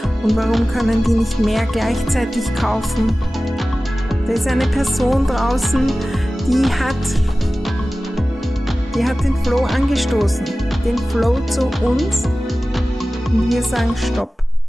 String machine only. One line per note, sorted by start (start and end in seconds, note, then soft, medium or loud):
0.00 3.82 B4 medium
0.00 3.82 E5 medium
0.00 5.85 G#5 medium
0.00 1.80 C#6 medium
1.82 3.83 B5 medium
3.85 8.13 A3 medium
3.85 8.13 F#5 medium
3.85 8.13 E6 medium
8.18 14.23 B4 medium
8.18 12.21 E5 medium
8.18 12.21 G#5 medium
8.18 10.19 C#6 medium
10.22 12.23 B5 medium
12.24 14.23 F#5 medium
12.24 14.23 A5 medium
12.24 14.23 D#6 medium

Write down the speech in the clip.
Und warum können die nicht mehr gleichzeitig kaufen? Da ist eine Person draußen, die hat, die hat den Flow angestoßen. Den Flow zu uns und wir sagen Stopp.